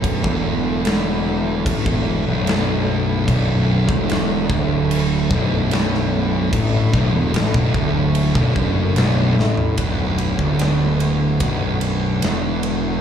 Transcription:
<<
  \new Staff \with { instrumentName = "Tonewheel organ" } { \clef bass \time 4/4 \key b \minor \tempo 4 = 74 <d fis a>1~ | <d fis a>1~ | <d fis a>1 | <d b fis'>1 | }
  \new Staff \with { instrumentName = "Distorted electric guitar" } { \clef bass \time 4/4 \key b \minor b,,16 e,4.~ e,16 a,16 e,8 b,,4~ b,,16 | b,,8. e,8. d,4 b,,4. | a,8 b,,16 e,16 a,16 b,,16 d,8. b,,16 fis,8 b,,8 a,8 | b,,8. d,4~ d,16 b,,4 e,4 | }
  \new Staff \with { instrumentName = "Distorted electric guitar" } { \clef bass \time 4/4 \key b \minor b,,16 e,4.~ e,16 a,16 e,8 b,,4~ b,,16 | b,,8. e,8. d,4 b,,4. | a,8 b,,16 e,16 a,16 b,,16 d,8. b,,16 fis,8 b,,8 a,8 | b,,8. d,4~ d,16 b,,4 e,4 | }
  \new Staff \with { instrumentName = "Picked electric bass" } { \clef bass \time 4/4 \key b \minor b,,,16 e,,4.~ e,,16 a,,16 e,,8 b,,,4~ b,,,16 | b,,,8. e,,8. d,,4 b,,,4. | a,,8 b,,,16 e,,16 a,,16 b,,,16 d,,8. b,,,16 fis,,8 b,,,8 a,,8 | b,,,8. d,,4~ d,,16 b,,,4 e,,4 | }
  \new DrumStaff \with { instrumentName = "Drums" } \drummode { \time 4/4 <cymc bd>16 bd8. <cymc sn>4 <cymc bd>16 bd8. <cymc sn>4 | <cymc bd>8. bd16 <cymc sn>8 bd8 cymc8 bd8 <cymc sn>16 sn8. | <cymc bd>8 bd8 <cymc sn>16 bd16 bd8 cymc16 bd16 bd8 <cymc sn>8 sn16 tomfh16 | <bd cymr>8 cymr16 bd16 <cymr sn>8 cymr8 <bd cymr>8 cymr8 <cymr sn>8 cymr8 | }
>>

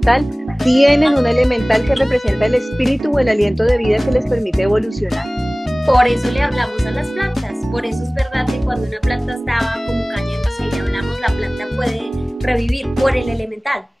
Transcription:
<<
  \new Staff \with { instrumentName = "Overdriven electric guitar" } { \time 4/4 \key b \mixolydian \tempo 4 = 107 r4 eis''4 dis''8 b'4 b'8~ | b'4 r2. | r4 eis''4 dis''8 b'4 b'8~ | b'4 r2. |
r4 e''4 d''8 ais'4 b'8~ | b'4 r2. | }
  \new Staff \with { instrumentName = "Tine electric piano" } { \time 4/4 \key b \mixolydian << { r1 | r2 r8 gis''16 fis''16 dis''16 dis''8. | r1 | r4. a''8 fis''8 fis''8 cis''4 |
r1 | r1 | } \\ { <a cis' dis' fis'>8. r8 <a cis' dis' fis'>4 r8 <a cis' dis' fis'>16 <a cis' dis' gis'>8 r8 | <a cis' dis' gis'>8. r8 <a cis' dis' fis'>4 r8 <a cis' dis' fis'>16 <a cis' dis' fis'>8 r8 | <a cis' dis' fis'>8. r8 <a cis' dis' fis'>4 r8 <a cis' dis' fis'>16 <a cis' dis' fis'>8 r8 | <a cis' dis' fis'>8. r8 <a cis' dis' fis'>4 r8 <a cis' dis' a'>16 <a cis' dis' fis'>8 r8 |
<ais cis' e' gis'>8. r8 <ais cis' e' gis'>4 r8 <ais cis' e' gis'>16 <ais cis' e' fis'>8 r8 | <b d' fis' gis'>8. r8 <b d' fis' gis'>4 r8 <b d' fis' gis'>16 <b d' fis' gis'>8 r8 | } >> }
  \new Staff \with { instrumentName = "Fingered electric bass" } { \clef bass \time 4/4 \key b \mixolydian b,,8 r16 a,,8 r16 b,,16 r16 dis,8 r16 b,,8. b,,16 r16 | b,,8 r16 a,,8 r16 b,,16 r16 dis,8 r16 b,,8. b,,16 r16 | b,,8 r16 a,,8 r16 b,,16 r16 dis,8 r16 b,,8. b,,16 r16 | b,,8 r16 a,,8 r16 b,,16 r16 dis,8 r16 b,,8. b,,16 r16 |
fis,,8 r16 e,,8 r16 fis,,16 r16 ais,,8 r16 fis,,8. fis,,16 r16 | e,,8 r16 d,8 r16 e,,16 r16 gis,,8 r16 e,,8. e,,16 r16 | }
  \new DrumStaff \with { instrumentName = "Drums" } \drummode { \time 4/4 <hh bd>16 <hh sn>16 hh8 <hh sn>16 hh16 hh8 hh16 hh16 <hh bd>16 hh16 <hh sn>16 bd16 hho16 hh16 | <hh bd>16 hh16 hh16 hh16 <hh sn>8 hh16 hh16 hh16 hh16 <hh bd>8 <hh sn>16 bd16 hho16 hh16 | <hh bd>16 hh16 hh8 <hh sn>16 hh16 hh8 hh16 <hh sn>16 <hh bd>16 hh16 <hh sn>16 bd16 hho16 hh16 | <hh bd>16 hh16 hh16 hh16 <hh sn>8 hh16 hh16 hh16 hh16 <hh bd sn>8 <hh sn>16 bd16 hho16 hh16 |
<hh bd>16 <hh sn>16 hh8 <hh sn>16 hh16 hh8 hh16 <hh sn>16 <hh bd>16 hh16 <hh sn>16 bd16 hho16 hh16 | <hh bd>16 hh16 hh16 hh16 <hh sn>8 hh16 hh16 hh16 <hh sn>16 <hh bd>8 <hh sn>16 bd16 hho16 hh16 | }
>>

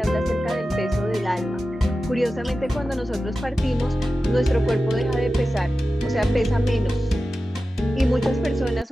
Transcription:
<<
  \new Staff \with { instrumentName = "Grand piano" } { \time 4/4 \key ees \major \tempo 4 = 136 c''8 c''8 ees''8 ees''2~ ees''8~ | ees''2. r4 | r1 | r1 |
r1 | }
  \new Staff \with { instrumentName = "Vibraphone" } { \time 4/4 \key ees \major g'8 r2. f'8~ | f'4. ees'2~ ees'8~ | ees'8 ees'8 f'8 g'8 \tuplet 3/2 { aes'8 bes'8 aes'8 } g'8 bes'8 | ces''8 ees'8 aes'8 ces''8 bes'4. r8 |
r4. a'8 bes'8 des'8 ges'8 bes'8 | }
  \new Staff \with { instrumentName = "Pan flute" } { \time 4/4 \key ees \major f'1~ | f'2.~ f'8 r8 | r1 | r1 |
r1 | }
  \new Staff \with { instrumentName = "Nylon-string guitar" } { \time 4/4 \key ees \major << { <g c' f'>4. <g c' f'>4. <g c' f'>4 | <g c' f'>4. <g c' f'>4. <g c' f'>8 r8 | <c' ees' aes'>8 <c' ees' aes'>4 <c' ees' aes'>4. <c' ees' aes'>8 r8 | <ces' f' bes'>4. <ces' f' bes'>4. <ces' f' bes'>4 |
<bes ees' aes'>4 r8 <bes ees' aes'>4 <bes ees' aes'>4. | } \\ { ees2 bes,2 | ees2 bes,2 | f2 c2 | des2 aes,2 |
ges2 des2 | } >> }
  \new Staff \with { instrumentName = "Upright bass" } { \clef bass \time 4/4 \key ees \major ees,8 ees,4 bes,,16 r16 bes,,2 | ees,8 ees,4 bes,,16 r16 bes,,2 | f,,4. c,8 c,8 c,4. | des,4. aes,,8 aes,,8 aes,,4. |
ges,4. des,8 des,8 des,4. | }
  \new DrumStaff \with { instrumentName = "Drums" } \drummode { \time 4/4 <hh bd>8 hh8 <hh ss>8 <hh bd>8 <hh bd>8 <hh ss>8 hh8 <hh bd>8 | <hh bd ss>8 hh8 hh8 <hh bd>8 <hh bd ss>8 hh8 hh8 <hh bd ss>8 | <bd cymr>8 cymr8 <cymr ss>8 <bd cymr>8 <bd cymr>8 <cymr ss>8 cymr8 <bd cymr>8 | <bd cymr ss>8 cymr8 cymr8 <bd cymr>8 <bd cymr ss>8 cymr8 cymr8 <bd cymr ss>8 |
<bd cymr>8 cymr8 <cymr ss>8 <bd cymr>8 <bd cymr>8 <cymr ss>8 cymr8 <bd cymr>8 | }
>>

